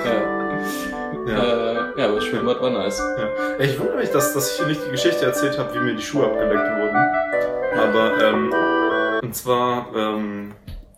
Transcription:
0.06 bassoon D3, french horn G3, clarinet E4, oboe D5, flute D5
0.49 french horn G3, clarinet D4, flute D5
0.71 french horn C4
0.92 bassoon D3, french horn B3, flute D5
1.13 french horn A3, clarinet F#4
1.34 bassoon G2, clarinet G4
1.66 clarinet A4
1.75 french horn B3, clarinet B4, oboe G5, flute D6
1.95 clarinet G4
2.15 french horn B3, clarinet A4, oboe G5, flute D6
2.36 clarinet G4
2.58 bassoon G2, clarinet C5
2.98 french horn D4, oboe F#5, flute D6
3.37 french horn D4, oboe F#5, flute D6
3.58 clarinet A4
3.79 bassoon G2, clarinet B4
4.09 clarinet C5
4.18 french horn D4, clarinet D5, oboe G5, flute D6
4.40 clarinet B4
4.58 french horn D4, clarinet C5, oboe G5, flute D6
4.78 clarinet B4
4.97 bassoon B2, clarinet D5
5.36 french horn D4, oboe G5, flute D6
5.75 french horn D4, oboe G5, flute D6
6.15 bassoon A2, clarinet C5
6.35 clarinet D5
6.54 french horn D4, clarinet E5, oboe F#5, flute D6
6.93 french horn D4, oboe F#5, clarinet F#5, flute D6
7.14 clarinet E5
7.32 bassoon B2, clarinet D5
7.62 clarinet C5
7.71 french horn D4, clarinet B4, oboe G5, flute B5
8.11 french horn D4, oboe G5, flute B5
8.32 clarinet F#4
8.50 bassoon E2, french horn E4, clarinet G4, oboe G5, flute B5
8.81 clarinet A4
8.89 bassoon A2, french horn E4, clarinet B4, oboe G5, flute C#6
9.11 clarinet A4

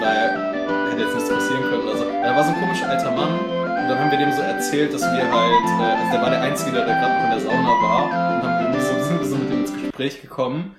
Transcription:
Already playing: harp C5 D5 F5 A5
0.04 steel-string acoustic guitar G3 B3 D4 G4, harp G5, flute G5, tin whistle G6
0.22 steel-string acoustic guitar B3 D4 G4
0.35 steel-string acoustic guitar G3 B3 D4 G4, flute E5, harp E5, tin whistle E6
0.52 steel-string acoustic guitar B3 D4 G4, harp D5, flute D5, tin whistle D6
0.66 steel-string acoustic guitar G3 B3 D4 G4, harp B4, flute B4, tin whistle D6
0.71 tin whistle B5
0.85 steel-string acoustic guitar B3 D4 G4
0.97 steel-string acoustic guitar G3 B3 D4 G4, harp B4, flute B4, tin whistle B5
1.15 steel-string acoustic guitar B3 D4 G4, flute A4, tin whistle A5
1.28 steel-string acoustic guitar G3 B3 D4 G4, harp B4, flute B4, tin whistle B5
1.38 harp B4
1.47 steel-string acoustic guitar B3 D4 G4, harp B4
1.58 steel-string acoustic guitar G3, harp B4, flute B4, tin whistle B5
1.62 steel-string acoustic guitar B3 D4 G4
1.80 steel-string acoustic guitar B3 D4 G4
1.91 steel-string acoustic guitar G3 B3 D4 G4, harp D5, flute D5, tin whistle D6
2.09 steel-string acoustic guitar B3 D4 G4, flute F5, harp F5
2.22 steel-string acoustic guitar G3 B3 D4 G4, harp G5, flute G5, tin whistle G6
2.42 steel-string acoustic guitar B3 D4 G4
2.53 steel-string acoustic guitar F3 A3 C4 F4, flute A5, harp A5, tin whistle A6
2.72 steel-string acoustic guitar A3 C4 F4
2.84 steel-string acoustic guitar F3 A3 C4 F4, flute F5, harp F5, tin whistle F6
3.02 steel-string acoustic guitar A3 C4 F4, harp E5, flute E5, tin whistle E6
3.15 steel-string acoustic guitar F3 A3 C4 F4, harp C5, flute C5, tin whistle C6
3.34 steel-string acoustic guitar A3 C4 F4
3.45 steel-string acoustic guitar F3 A3 C4, harp C5, flute C5, tin whistle C6
3.49 steel-string acoustic guitar F4
3.57 harp C5
3.63 steel-string acoustic guitar A3 C4 F4, flute F5, tin whistle F6
3.68 harp C5
3.76 steel-string acoustic guitar G3 B3 D4 G4, harp G5, flute G5, tin whistle G6
3.96 steel-string acoustic guitar B3 D4 G4
4.08 steel-string acoustic guitar G3 B3 D4 G4
4.26 steel-string acoustic guitar B3 D4 G4
4.39 steel-string acoustic guitar G3 B3 D4 G4
4.58 steel-string acoustic guitar B3 D4 G4
4.70 steel-string acoustic guitar G3 B3 D4 G4
4.87 steel-string acoustic guitar B3 D4 G4
5.01 steel-string acoustic guitar F3 A3 C4 F4, flute F5, harp F5, tin whistle F6
5.18 steel-string acoustic guitar A3 C4 F4, harp A5, flute A5, tin whistle A6
5.33 steel-string acoustic guitar F3 A3 C4 F4, harp C6, flute C6, tin whistle C7
5.50 steel-string acoustic guitar A3 C4 F4, flute B5, harp B5, tin whistle B6
5.62 steel-string acoustic guitar F3 A3 C4 F4, flute A5, harp A5, tin whistle A6
5.77 flute G5 A5
5.81 steel-string acoustic guitar A3 C4 F4, harp G5, tin whistle G6
5.94 steel-string acoustic guitar F3 A3 C4 F4, harp A5, flute A5, tin whistle A6
6.11 steel-string acoustic guitar F4, flute F5, harp F5, tin whistle F6
6.15 steel-string acoustic guitar A3 C4
6.25 steel-string acoustic guitar E3 G3 C4 G4, flute E5, harp E5, tin whistle E6
6.43 steel-string acoustic guitar G3 C4 G4, harp D5, flute D5, tin whistle D6
6.56 steel-string acoustic guitar E3 G3 C4 G4, flute E5, harp E5, tin whistle E6
6.74 steel-string acoustic guitar G3 C4 G4, flute F5, harp F5, tin whistle F6
6.87 steel-string acoustic guitar E3 G3 C4 G4, flute G5, harp G5, tin whistle G6
7.06 steel-string acoustic guitar G3 C4 G4
7.18 steel-string acoustic guitar E3 G3 C4 G4
7.36 steel-string acoustic guitar G3 C4 G4
7.49 steel-string acoustic guitar F3 A3 C4 F4, harp A5, flute A5, tin whistle A6
7.67 steel-string acoustic guitar A3 C4 F4, flute B5, harp B5, tin whistle B6
7.79 steel-string acoustic guitar F3 A3 C4 F4, harp C6, flute C6, tin whistle C7
7.98 steel-string acoustic guitar A3 C4 F4, flute A5, harp A5, tin whistle A6
8.11 steel-string acoustic guitar F3 A3 C4 F4, flute F5, harp F5, tin whistle G6
8.16 tin whistle F6
8.29 steel-string acoustic guitar A3 C4 F4
8.41 steel-string acoustic guitar F3 A3 C4 F4, harp F5, flute F5, tin whistle F6
8.60 steel-string acoustic guitar A3 C4 F4, harp E5, flute E5, tin whistle E6
8.72 steel-string acoustic guitar G2 D3 G3 C4 D4 G4, harp D5, flute D5, tin whistle D6
8.90 steel-string acoustic guitar G3 C4 D4 G4
9.03 steel-string acoustic guitar G3 C4 D4 G4
9.20 steel-string acoustic guitar G3 C4 D4 G4
9.33 steel-string acoustic guitar G2 D3 G3 C4 D4 G4
9.52 steel-string acoustic guitar G3 C4 D4 G4
9.65 steel-string acoustic guitar G3 C4 D4 G4
9.82 steel-string acoustic guitar G3 C4 D4 G4

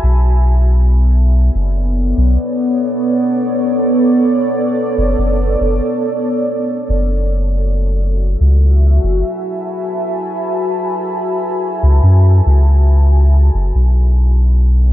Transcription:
Already playing: ambient pad F#4 E5 G#5 A5 B5
0.03 sub bass B1, ambient pad B3
0.50 ambient pad A4
0.69 ambient pad D5
0.75 ambient pad C#5
1.54 sub bass F#1
2.17 sub bass B1
4.98 sub bass F#1
5.18 sub bass F#1
5.60 sub bass F#1
6.89 sub bass F#1, ambient pad F#4
7.19 ambient pad E5
7.73 ambient pad G#5
8.07 ambient pad A5
8.26 ambient pad B5
8.40 sub bass C#2
9.03 sub bass F#1
11.83 sub bass C#2
12.03 sub bass F#2
12.46 sub bass C#2
13.54 sub bass F#1
13.75 sub bass B1, ambient pad B3
13.86 ambient pad A4
13.99 ambient pad C#5
14.54 ambient pad D5

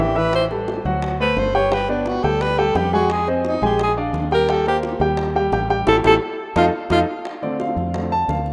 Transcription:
Already playing: fingered electric bass A1
0.00 grand piano E3 E4 E5, alto saxophone G4
0.15 grand piano E3 E4 E5, alto saxophone B4, high bongo
0.33 alto saxophone C5, high bongo
0.51 grand piano G3 G4 A4, high bongo
0.68 high bongo
0.85 fingered electric bass D2, grand piano F#3 F#4 F#5, high bongo
1.02 high bongo
1.20 grand piano A3 A4 C5, alto saxophone B4
1.36 fingered electric bass G1, alto saxophone C5, high bongo, low bongo
1.54 grand piano G3 G4 G5, alto saxophone C#5, high bongo
1.71 grand piano G3 G4 G5, alto saxophone B4, high bongo
1.89 grand piano B3 B4 D5, alto saxophone D4, high bongo
2.06 alto saxophone F#4, high bongo
2.24 fingered electric bass D2, grand piano G3 G4 G5, alto saxophone A4, high bongo
2.41 alto saxophone B4, high bongo
2.58 grand piano G3 G4 G5, alto saxophone A4
2.75 fingered electric bass F2, grand piano G3 G4 G5, alto saxophone G4, high bongo, low bongo
2.93 grand piano G#3 G#4 G#5, alto saxophone F#4, high bongo
3.10 alto saxophone G#4, high bongo
3.27 grand piano C4 C5 D#5, alto saxophone C4, high bongo
3.45 alto saxophone D#4, high bongo
3.62 fingered electric bass A#1, grand piano G#3 G#4 G#5, alto saxophone G4, high bongo
3.79 alto saxophone G#4, high bongo
3.97 grand piano D4 D5 F5
4.13 fingered electric bass D#2, high bongo, low bongo
4.31 grand piano G3 G4 G5, alto saxophone A#4, high bongo
4.49 grand piano G3 G4 G5, alto saxophone A4, high bongo
4.66 grand piano A#3 A#4 C5, alto saxophone G4, high bongo
4.83 high bongo
5.00 fingered electric bass D#2, grand piano G3 G4 G5, high bongo
5.17 high bongo
5.36 grand piano G3 G4 G5
5.52 fingered electric bass A1, grand piano G3 G4 G5, high bongo, low bongo
5.70 grand piano G3 G4 G5, high bongo
5.87 fingered electric bass A1, grand piano E4 G4 A4, alto saxophone A4, high bongo
6.04 fingered electric bass A1, grand piano E4 G4 A4, alto saxophone A4, high bongo
6.56 fingered electric bass F2, grand piano D#4 F4 A4, alto saxophone F4, high bongo
6.90 fingered electric bass F2, grand piano D#4 F4 A4, alto saxophone F4, high bongo
7.25 high bongo
7.42 grand piano D3 A3 C4 D5, high bongo
7.60 grand piano F5, high bongo
7.76 fingered electric bass F2, high bongo
7.94 grand piano D3 A3 C4, high bongo
8.12 grand piano A5
8.28 fingered electric bass D2, grand piano F5, high bongo, low bongo
8.46 high bongo

